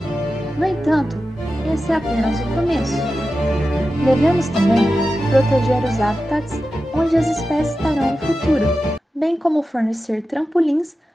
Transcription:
<<
  \new Staff \with { instrumentName = "Violin section" } { \time 6/8 \key d \minor \tempo 4. = 94 d''4. r4. | r4. f''8 g''8 d''8 | e''8 f''8 e''8 d''4. | r4. e''8 g''8 bes''8 |
a''4. g''16 f''16 e''16 d''16 c''16 bes'16 | a'16 c''16 bes'16 c''16 d''16 e''16 f''8 g''8 d''8 | e''8 f''8 e''8 d''4. | }
  \new Staff \with { instrumentName = "Violin section" } { \time 6/8 \key d \minor a'4. r4. | <f' d''>16 <a' f''>16 <f' d''>16 <a' f''>16 <f' d''>16 <a' f''>16 <bes' d''>16 <g' bes'>16 <bes' d''>16 <g' bes'>16 <bes' d''>16 <g' bes'>16 | a'16 <g' cis''>16 a'16 <g' cis''>16 a'16 <g' cis''>16 <d' a'>16 <f' d''>16 <d' a'>16 <f' d''>16 <d' a'>16 <f' d''>16 | <f' a'>4. <e' bes'>4. |
<f' a'>4. <e' a'>4 r8 | <f' a'>8 <f' a'>8 <f' a'>8 <g' bes'>8 <g' bes'>8 <g' bes'>8 | <g' a'>8 <g' a'>8 <g' a'>8 <f' a'>8 <f' a'>8 <f' a'>8 | }
  \new Staff \with { instrumentName = "Viola section" } { \time 6/8 \key d \minor << { f'4. cis8 e8 a8 | f'16 d'16 f'16 d'16 f'16 d'16 d'16 bes16 d'16 bes16 d'16 bes16 | e'16 cis'16 e'16 cis'16 e'16 cis'16 d'16 f'16 d'16 f'16 d'16 f'16 | d'4. e'4. |
d'4. cis'4 r8 | d'8 d'8 d'8 d'8 d'8 d'8 | a8 a8 a8 a8 a8 a8 | } \\ { d16 f16 a16 f16 d16 f16 r4. | f16 a16 f16 a16 f16 a16 g16 bes16 g16 bes16 g16 bes16 | g16 a16 g16 a16 g16 a16 f16 a16 f16 a16 f16 a16 | a4. g4. |
d4. e4 r8 | d8 d8 d8 d8 d8 d8 | e8 e8 e8 f8 f8 f8 | } >> }
  \new Staff \with { instrumentName = "Cello section" } { \clef bass \time 6/8 \key d \minor d4. r4. | d,4. bes,4. | cis4. d4. | f,4. g,4. |
a,4. a,4 r8 | d,8 d,8 d,8 bes,8 bes,8 bes,8 | cis8 cis8 cis8 d8 d8 d8 | }
  \new Staff \with { instrumentName = "Double bass section" } { \clef bass \time 6/8 \key d \minor a,,2~ a,,8 r8 | d,4. bes,,4. | cis,4. d,4. | f,,4. g,,4. |
a,,4. a,,4 r8 | d,8 d,8 d,8 bes,,8 bes,,8 bes,,8 | cis,8 cis,8 cis,8 d,8 d,8 d,8 | }
>>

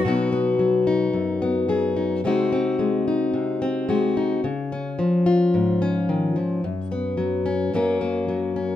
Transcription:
\new Staff \with { instrumentName = "Steel-string acoustic guitar" } { \time 4/4 \key b \major \tempo 4 = 109 << { <fis b dis' fis'>8 b4 dis'4 b8 gis'8 dis'8 | <gis bis dis' fis'>8 bis4 dis'4 bis8 fis'8 dis'8 | r8 cis'4 eis'4 cis'4. | r8 b4 cis'8 <fis ais cis' ais'>8 ais4 cis'8 | } \\ { b,4 fis4 fis,4 fis4 | bis,4 gis4 bis,4 gis4 | cis4 eis4 gis,4 dis8 eis8 | fis,4 fis4 fis,4 fis4 | } >> }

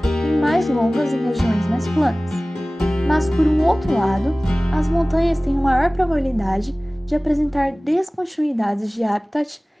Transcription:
<<
  \new Staff \with { instrumentName = "Steel-string acoustic guitar" } { \time 3/4 \key f \minor \tempo 4 = 111 <ees bes ees' g'>4 <ees bes ees' g'>4 <ees bes ees' g'>4 | <f, c f aes c' aes'>4 <f aes c' aes'>4 <f aes c' aes'>8 <f aes c' aes'>8 | <c f c' f' g'>4 <f c' f' g'>8 <c' f' g'>8 <g c' e' g'>8 <c' e' g'>8 | <f, c f aes c' f'>2.~ |
<f, c f aes c' f'>2. | }
  \new Staff \with { instrumentName = "Upright bass" } { \clef bass \time 3/4 \key f \minor ees,2 r4 | f,2 r4 | c,2 c,4 | f,,2.~ |
f,,2. | }
>>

